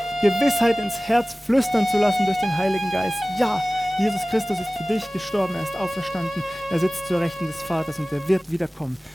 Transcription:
0.00 1.22 F5 medium
1.62 2.40 F#5 medium
2.43 3.22 G#5 medium
3.21 4.08 F#5 medium
4.07 4.16 F5 soft
4.16 4.25 F#5 soft
4.23 4.33 F5 soft
4.32 4.41 F#5 soft
4.40 4.50 F5 soft
4.50 4.59 F#5 soft
4.58 4.67 F5 soft
4.67 4.76 F#5 soft
4.76 5.01 F5 soft
5.02 8.42 C#5 soft

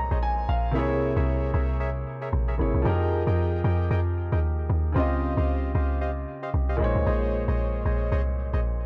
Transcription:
0.00 0.43 A#2 medium
0.00 0.44 G#3 medium
0.00 0.45 D#4 medium
0.00 0.46 C5 medium
0.00 0.47 C#5 medium
0.00 0.20 A#5 medium
0.11 0.47 A#1 medium
0.11 0.18 G#4 medium
0.11 0.18 C5 medium
0.11 0.18 C#5 medium
0.11 0.18 D#5 medium
0.23 0.47 G#5 medium
0.49 0.76 A#1 medium
0.49 0.73 F5 medium
0.71 1.15 C2 loud
0.71 2.54 C3 medium
0.71 2.55 A#3 medium
0.71 2.55 E4 medium
0.71 1.13 G#4 medium
0.71 1.13 A#4 medium
0.71 1.13 C#5 medium
0.71 1.13 E5 loud
0.77 2.56 G#4 medium
0.77 2.57 C#5 medium
1.16 1.53 C2 loud
1.16 1.51 G#4 medium
1.16 1.51 A#4 medium
1.16 1.51 C#5 medium
1.16 1.51 E5 loud
1.53 2.05 C2 loud
1.53 1.78 G#4 medium
1.53 1.78 A#4 medium
1.53 1.78 C#5 medium
1.53 1.79 E5 medium
1.80 1.90 G#4 loud
1.80 1.90 A#4 medium
1.80 1.90 C#5 medium
1.80 1.90 E5 loud
2.21 2.28 G#4 medium
2.21 2.29 A#4 medium
2.21 2.29 C#5 medium
2.21 2.29 E5 medium
2.33 2.58 A#1 loud
2.48 2.55 G#4 medium
2.48 2.55 A#4 medium
2.48 2.55 C#5 medium
2.48 2.55 E5 medium
2.57 2.74 G#1 medium
2.57 2.85 C3 medium
2.57 2.85 A#3 medium
2.57 2.85 E4 medium
2.57 2.86 G#4 medium
2.57 2.86 C#5 medium
2.74 2.85 C2 medium
2.82 3.26 F2 loud
2.82 4.90 F3 medium
2.82 4.91 D#4 medium
2.82 4.92 G4 medium
2.82 3.23 G#4 medium
2.82 3.23 A#4 medium
2.82 3.23 D#5 medium
2.82 3.23 G5 loud
2.87 4.93 G#4 medium
2.87 4.94 A#4 medium
3.27 3.63 F2 loud
3.27 3.62 G#4 medium
3.27 3.62 A#4 medium
3.27 3.62 D#5 medium
3.27 3.62 G5 medium
3.64 3.90 F2 loud
3.64 3.89 G#4 medium
3.64 3.89 A#4 medium
3.64 3.89 D#5 medium
3.64 3.89 G5 medium
3.90 4.31 F2 medium
3.90 4.00 G#4 loud
3.90 4.00 A#4 medium
3.90 4.00 D#5 medium
3.90 4.00 G5 loud
4.32 4.68 D#2 loud
4.32 4.39 G#4 medium
4.32 4.39 A#4 medium
4.32 4.39 D#5 medium
4.32 4.39 G5 medium
4.70 4.95 D#2 loud
4.92 5.36 C#2 loud
4.92 6.75 C#3 medium
4.92 6.76 C4 medium
4.92 6.77 F4 medium
4.92 5.34 G4 medium
4.92 5.34 C5 medium
4.92 5.34 D#5 medium
4.92 5.34 F5 loud
4.98 6.77 G4 medium
4.98 6.78 D#5 medium
5.37 5.74 C#2 loud
5.37 5.72 G4 medium
5.37 5.72 C5 medium
5.37 5.72 D#5 medium
5.37 5.72 F5 medium
5.75 6.26 C#2 loud
5.75 5.99 G4 medium
5.75 5.99 C5 medium
5.75 5.99 D#5 medium
5.75 6.00 F5 medium
6.01 6.11 G4 loud
6.01 6.11 C5 medium
6.01 6.11 D#5 medium
6.01 6.11 F5 loud
6.43 6.50 G4 medium
6.43 6.50 C5 medium
6.43 6.50 D#5 medium
6.43 6.50 F5 medium
6.54 6.79 C2 loud
6.69 6.76 G4 medium
6.69 6.76 C5 medium
6.69 6.76 D#5 medium
6.69 6.76 F5 medium
6.77 6.95 A#1 loud
6.77 8.85 A#2 medium
6.77 8.86 G#3 medium
6.77 8.86 D#4 medium
6.82 8.86 C5 medium
6.82 8.86 C#5 medium
6.95 7.06 C#2 medium
7.06 7.47 A#1 loud
7.06 7.44 G#4 medium
7.06 7.44 C5 medium
7.06 7.44 C#5 medium
7.06 7.45 D#5 loud
7.48 7.84 A#1 loud
7.48 7.83 G#4 medium
7.48 7.83 C5 medium
7.48 7.83 C#5 medium
7.48 7.83 D#5 medium
7.85 8.11 A#1 loud
7.85 8.10 G#4 medium
7.85 8.10 C5 medium
7.85 8.10 C#5 medium
7.85 8.10 D#5 medium
8.11 8.52 C2 loud
8.11 8.21 G#4 medium
8.11 8.21 C5 medium
8.11 8.21 C#5 medium
8.11 8.21 D#5 loud
8.53 8.86 A#1 medium
8.53 8.60 G#4 medium
8.53 8.60 C5 medium
8.53 8.60 C#5 medium
8.53 8.60 D#5 medium

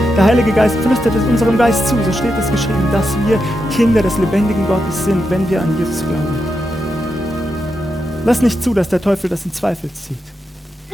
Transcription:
0.00 0.43 D#2 medium
0.00 0.11 D#3 medium
0.00 1.06 D#3 medium
0.00 0.11 G3 medium
0.00 0.12 A#3 medium
0.00 0.12 D#4 medium
0.00 0.50 G4 medium
0.00 0.29 A#4 medium
0.00 1.06 A#4 medium
0.00 0.30 C#5 medium
0.00 0.15 A#5 medium
0.00 0.32 A#5 loud
0.00 1.04 D#6 medium
0.12 0.66 D#3 medium
0.12 0.67 G3 medium
0.12 1.07 A#3 medium
0.12 0.68 A#3 medium
0.12 0.68 D#4 medium
0.12 0.34 G5 medium
0.30 0.39 G4 medium
0.30 0.67 G4 medium
0.30 0.49 A#4 medium
0.30 0.49 G5 medium
0.30 0.47 A#5 medium
0.48 0.98 D#2 medium
0.48 0.85 D#4 medium
0.48 0.81 G#4 soft
0.48 0.86 A#4 medium
0.48 0.88 G5 medium
0.48 0.84 A#5 medium
0.68 1.04 D#3 medium
0.68 1.04 G3 medium
0.68 1.05 A#3 medium
0.68 1.05 D#4 medium
0.68 1.06 G4 medium
0.86 1.07 G3 soft
0.86 1.05 A#4 medium
0.86 1.05 C#5 medium
0.86 1.07 A#5 medium
1.02 1.52 C#2 medium
1.02 1.53 C#2 medium
1.02 2.15 C#3 medium
1.02 1.56 D#4 medium
1.02 1.42 D#4 medium
1.02 1.41 G#4 medium
1.02 1.41 D#5 medium
1.02 3.21 G#5 medium
1.07 2.47 D#6 medium
1.24 1.77 F3 medium
1.24 1.78 G#3 medium
1.24 1.96 C#4 soft
1.24 1.76 C#4 medium
1.24 1.75 D#4 medium
1.41 1.60 F4 medium
1.41 1.50 G#4 medium
1.41 1.78 C#5 soft
1.41 1.50 F5 medium
1.58 2.08 C#2 medium
1.58 2.13 F4 medium
1.58 1.96 G#4 medium
1.58 1.96 C#5 medium
1.58 1.91 D#5 soft
1.58 1.95 G#5 medium
1.76 2.33 F3 medium
1.76 2.33 G#3 soft
1.76 2.32 C#4 medium
1.76 2.31 D#4 medium
1.76 2.51 C#5 medium
1.94 3.06 C#4 soft
1.94 2.14 D#4 medium
1.94 2.15 G4 medium
1.94 2.05 D#5 medium
2.13 2.64 C#2 medium
2.13 3.28 C#3 medium
2.13 2.72 C#4 medium
2.13 2.51 F4 medium
2.13 2.51 G#4 medium
2.13 2.51 F5 medium
2.34 2.88 F3 medium
2.34 4.40 G#3 soft
2.34 2.88 G#3 medium
2.34 2.88 C#4 medium
2.34 2.87 D#4 medium
2.51 2.70 C#4 medium
2.51 2.70 F4 medium
2.51 2.60 C#5 medium
2.51 2.88 C#5 soft
2.70 3.19 C#2 medium
2.70 3.11 C#2 medium
2.70 3.19 C#2 medium
2.70 4.40 D#4 medium
2.70 3.08 D#4 medium
2.70 3.07 G#4 medium
2.70 3.08 D#5 medium
2.70 3.02 D#5 soft
2.70 3.25 C#6 medium
2.89 3.25 F3 soft
2.89 3.25 G#3 soft
2.89 3.25 C#4 soft
2.89 3.24 D#4 soft
2.89 3.27 C#5 soft
3.07 3.15 C#4 medium
3.07 3.26 F4 medium
3.07 3.24 C#5 medium
3.25 3.75 G#1 medium
3.25 3.75 G#2 medium
3.25 4.40 G#2 medium
3.25 3.42 D#3 soft
3.25 3.42 G#3 soft
3.25 3.43 C4 soft
3.25 3.62 C4 medium
3.25 3.42 D#4 soft
3.25 3.64 D#4 medium
3.25 3.62 C5 medium
3.25 3.80 G#5 soft
3.25 4.39 C6 medium
3.43 3.99 D#3 soft
3.43 4.19 D#3 soft
3.43 3.99 G#3 soft
3.43 3.99 C4 soft
3.43 3.99 D#4 soft
3.61 3.81 A#3 medium
3.61 3.81 C#4 medium
3.61 3.82 A#4 medium
3.61 4.00 C5 soft
3.79 4.32 G#1 medium
3.79 4.32 G#2 medium
3.79 4.17 C3 medium
3.79 4.19 D#4 medium
3.79 4.21 C5 medium
3.79 4.14 C#5 soft
3.79 4.41 G5 soft
4.00 4.38 D#3 soft
4.00 4.38 G#3 soft
4.00 4.38 C4 soft
4.00 4.38 D#4 soft
4.00 4.40 C5 soft
4.19 4.38 D#3 soft
4.19 4.28 C#4 medium
4.19 4.38 F4 soft
4.19 4.37 C#5 medium
4.37 4.88 D#2 soft
4.37 4.89 D#2 medium
4.37 5.51 D#3 medium
4.37 4.57 F3 soft
4.37 4.57 G3 soft
4.37 4.58 A#3 soft
4.37 5.31 D#4 medium
4.37 4.58 D#4 soft
4.37 5.33 F4 soft
4.37 5.31 G4 medium
4.37 5.31 D#5 medium
4.37 4.92 F5 soft
4.37 5.33 A#5 soft
4.58 5.14 F3 soft
4.58 5.14 G3 soft
4.58 5.13 A#3 soft
4.58 5.33 D#4 soft
4.58 5.13 D#4 soft
4.95 5.46 D#2 medium
4.95 5.46 D#2 soft
4.95 5.46 D#2 medium
4.95 5.28 C5 soft
4.95 5.13 G5 medium
5.14 5.52 F3 soft
5.14 5.52 G3 soft
5.14 5.51 A#3 soft
5.14 5.51 D#4 soft
5.14 5.79 A#4 soft
5.14 5.23 F5 soft
5.34 5.65 D#4 soft
5.34 5.53 D#5 soft
5.51 8.50 D#2 soft
5.51 8.51 D#2 medium
5.51 8.51 D#2 soft
5.51 9.42 D#3 soft
5.51 8.52 F3 soft
5.51 8.52 G3 soft
5.51 8.51 A#3 soft
5.51 8.51 D#4 soft
5.51 8.52 D#4 medium
5.51 8.51 F4 soft
5.51 8.51 D#5 medium
5.51 8.51 D#5 soft
5.51 8.52 G5 soft
5.51 8.51 D#6 medium
5.60 9.25 G3 soft
5.67 9.28 D#4 soft
5.74 9.32 F4 soft
5.81 9.35 A#4 soft
5.87 9.39 F5 soft

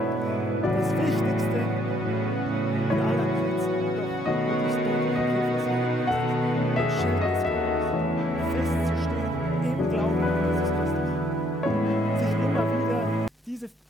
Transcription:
0.00 0.15 G#2 medium
0.00 0.60 B2 medium
0.00 0.67 B2 soft
0.00 0.60 E3 soft
0.00 0.66 A3 soft
0.00 0.66 B3 soft
0.00 4.25 B3 medium
0.00 0.60 C#4 soft
0.00 0.66 D4 medium
0.00 0.60 E4 medium
0.00 0.66 A4 medium
0.00 0.66 B4 medium
0.00 0.60 C#5 medium
0.00 0.66 E5 medium
0.19 0.61 G#2 medium
0.63 1.97 A2 medium
0.63 4.24 C#3 medium
0.63 1.25 C#3 soft
0.63 1.24 E3 soft
0.63 1.25 F#3 soft
0.63 7.90 F#4 medium
0.63 2.43 F#4 soft
0.63 2.42 D5 medium
2.01 2.43 A2 medium
2.46 3.78 A2 medium
2.90 3.33 E3 soft
2.90 3.33 F#3 soft
2.90 3.33 C#4 soft
2.90 4.24 E4 medium
2.90 4.31 C#5 medium
4.26 5.60 B2 medium
4.26 5.60 D#3 soft
4.26 7.91 D#3 medium
4.26 5.61 A3 soft
4.26 7.91 B3 medium
4.26 5.61 C#4 soft
4.26 5.15 F#4 medium
4.26 5.14 D#5 medium
5.15 6.06 F#4 medium
5.15 6.05 D#5 medium
5.64 6.07 B2 medium
6.07 6.98 B2 medium
6.07 6.75 A4 medium
6.07 6.80 F#5 medium
6.55 6.98 D#3 soft
6.55 6.98 A3 soft
6.55 6.98 C#4 soft
6.76 7.22 G#4 medium
6.76 7.25 E5 medium
7.02 7.45 F#2 medium
7.21 7.47 F#4 medium
7.21 7.47 D#5 medium
7.45 7.91 D#2 medium
7.45 10.22 A4 medium
7.45 10.32 E5 medium
7.93 9.29 E2 loud
7.93 9.77 C#3 medium
7.93 9.28 E3 soft
7.93 9.77 E3 medium
7.93 9.28 A3 soft
7.93 9.29 C#4 soft
7.93 9.78 E4 medium
9.33 9.76 E2 medium
9.78 11.15 E2 medium
9.78 11.63 D3 medium
9.78 13.28 E3 medium
9.78 10.41 F#3 soft
9.78 11.63 B3 medium
9.78 10.25 D4 soft
9.78 11.63 E4 medium
9.78 10.41 G#4 soft
10.22 11.62 D4 medium
10.22 11.68 B4 medium
11.63 13.00 A2 medium
11.63 12.27 G#3 soft
11.63 13.28 G#3 medium
11.63 12.27 B3 soft
11.63 12.27 C#4 soft
11.63 13.28 E4 medium
11.63 12.54 E4 medium
11.63 12.54 C#5 medium
12.55 13.28 E4 medium
12.55 13.28 C#5 medium
13.04 13.28 A2 medium

